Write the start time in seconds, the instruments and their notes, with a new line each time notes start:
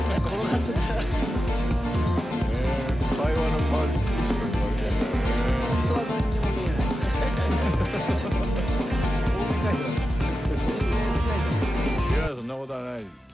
Already playing: 808-style bass D2, analog synth pad D3 F3 G3 A#3 F4
0.04 overdriven electric guitar F3, ride, muted conga, high conga
0.17 808-style bass G2, kick, tambourine, low conga
0.28 overdriven electric guitar C4, ride, tambourine
0.41 string section A#3 D4 F4 A4, ride, tambourine, high conga
0.52 808-style bass D2, overdriven electric guitar C4, snare, ride
0.65 tambourine, low conga
0.76 808-style bass G1, overdriven electric guitar G3, string section A#3 D4 F4 A4, kick, ride, tambourine, high conga
0.87 tambourine, muted conga
0.99 ride
1.11 808-style bass G1, string section A#3 D4 F4 A4, ride, tambourine, high conga, low conga
1.22 snare, ride, tambourine
1.34 808-style bass G1, overdriven electric guitar C4, snare, tambourine, muted conga
1.47 808-style bass G1, overdriven electric guitar A#3, string section A#3 D4 F4 A4, ride
1.59 tambourine, high conga
1.71 kick, ride, tambourine, muted conga
1.83 string section A#3 D4 F4 A4, ride, tambourine
1.94 808-style bass D2, overdriven electric guitar F3, ride, high conga
2.06 808-style bass E2, tambourine
2.18 overdriven electric guitar C4, snare, ride, tambourine, muted conga
2.29 string section A#3 D4 F4 A4, tambourine, high conga
2.41 808-style bass G1, overdriven electric guitar C4, kick, ride, low conga
2.53 808-style bass G1, tambourine, muted conga
2.64 overdriven electric guitar G3, string section A#3 D4 F4 A4, kick, ride, tambourine, high conga
2.78 snare, tambourine
2.89 kick, ride
3.00 808-style bass G1, string section A#3 D4 F4 A4, snare, tambourine, muted conga, high conga, low conga
3.12 snare, ride, tambourine
3.24 808-style bass G1, overdriven electric guitar C4, kick, tambourine
3.35 808-style bass G1, overdriven electric guitar A#3, string section A#3 D4 F4 A4, ride, muted conga
3.48 tambourine, high conga
3.59 808-style bass D2, ride, tambourine
3.72 string section A#3 D4 F4 A4, snare, tambourine
3.83 overdriven electric guitar D4, ride, muted conga, high conga
3.95 808-style bass G2, string section A#3 D4 F4 A4, kick, tambourine, low conga
4.06 808-style bass G1, overdriven electric guitar G3, ride, tambourine
4.19 overdriven electric guitar G3, string section A#3 D4 F4 A4, ride, tambourine, muted conga, high conga
4.30 overdriven electric guitar A#3, snare, ride
4.43 tambourine, low conga
4.53 808-style bass G1, overdriven electric guitar G3, string section A#3 D4 F4 A4, analog synth pad A#4, kick, ride, tambourine, high conga
4.66 tambourine
4.77 ride, muted conga
4.89 808-style bass G1, string section A#3 D4 F4 A4, ride, tambourine, high conga, low conga
5.01 snare, ride, tambourine
5.13 808-style bass G1, overdriven electric guitar C4, snare, tambourine, muted conga
5.25 808-style bass G1, string section A#3 D4 F4 A4, overdriven electric guitar A#3, ride
5.37 tambourine, high conga
5.48 kick, ride, tambourine
5.61 string section A#3 D4 F4 A4, ride, tambourine, muted conga
5.72 808-style bass D2, overdriven electric guitar F3, ride, high conga
5.84 808-style bass E2, tambourine
5.95 overdriven electric guitar C4, snare, ride, tambourine, muted conga
6.08 string section A#3 D4 F4 A4, tambourine, high conga
6.19 808-style bass G1, overdriven electric guitar C4, kick, ride, low conga
6.32 808-style bass G1, tambourine
6.43 overdriven electric guitar G3, string section A#3 D4 F4 A4, kick, ride, tambourine, muted conga, high conga
6.56 snare, tambourine
6.66 kick, ride
6.78 808-style bass G1, string section A#3 D4 F4 A4, snare, tambourine, muted conga, high conga, low conga
6.90 snare, ride, tambourine
7.02 808-style bass G1, overdriven electric guitar C4, kick, tambourine
7.14 808-style bass G1, string section A#3 D4 F4 A4, overdriven electric guitar A#3, ride
7.26 tambourine, muted conga, high conga
7.36 808-style bass D2, ride, tambourine
7.49 string section A#3 D4 F4 A4, snare, tambourine
7.61 overdriven electric guitar F3, ride, muted conga, high conga
7.73 808-style bass G2, kick, tambourine, low conga
7.85 overdriven electric guitar C4, ride, tambourine
7.96 string section A#3 D4 F4 A4, ride, tambourine, high conga
8.08 808-style bass D2, overdriven electric guitar C4, snare, ride, muted conga
8.19 tambourine, low conga
8.31 808-style bass G1, overdriven electric guitar G3, string section A#3 D4 F4 A4, kick, ride, tambourine, high conga
8.44 tambourine, muted conga
8.56 ride
8.67 808-style bass G1, string section A#3 D4 F4 A4, ride, tambourine, high conga, low conga
8.79 snare, ride, tambourine
8.91 808-style bass G1, overdriven electric guitar C4, snare, tambourine, muted conga
9.03 808-style bass G1, string section A#3 D4 F4 A4, overdriven electric guitar A#3, ride
9.15 tambourine, high conga
9.26 kick, ride, tambourine, muted conga
9.39 string section A#3 D4 F4 A4, ride, tambourine
9.50 808-style bass D2, overdriven electric guitar F3, snare, ride, high conga
9.62 808-style bass E2, snare, tambourine
9.73 overdriven electric guitar C4, snare, ride, tambourine, muted conga
9.86 string section A#3 D4 F4 A4, tambourine, high conga
9.97 808-style bass G1, overdriven electric guitar C4, kick, ride, low conga
10.10 808-style bass G1, tambourine, muted conga
10.20 overdriven electric guitar G3, string section A#3 D4 F4 A4, kick, ride, tambourine, noise sweep, high conga
10.33 snare, tambourine
10.45 kick, ride
10.57 808-style bass G1, string section A#3 D4 F4 A4, snare, tambourine, muted conga, high conga, low conga
10.68 snare, ride, tambourine
10.81 808-style bass G1, overdriven electric guitar C4, kick, tambourine
10.92 808-style bass G1, string section A#3 D4 F4 A4, overdriven electric guitar A#3, ride, muted conga
11.04 tambourine, high conga
11.15 808-style bass D2, kick, ride, tambourine
11.28 string section A#3 D4 F4 A4, tambourine
11.38 overdriven electric guitar A#3, ride, muted conga, high conga
11.51 808-style bass G2, string section A#3 D4 F4 A4, ride, tambourine, low conga
11.62 808-style bass G1, overdriven electric guitar G3, snare, ride, tambourine
11.75 overdriven electric guitar G3, string section A#3 D4 F4 A4, snare, tambourine, muted conga, high conga
11.86 overdriven electric guitar G4, snare, ride
11.98 overdriven electric guitar F3, kick, tambourine, low conga
12.09 808-style bass G1, overdriven electric guitar G3, string section A#3 D4 F4 A4, analog synth pad F4, kick, ride, tambourine, high conga
12.22 tambourine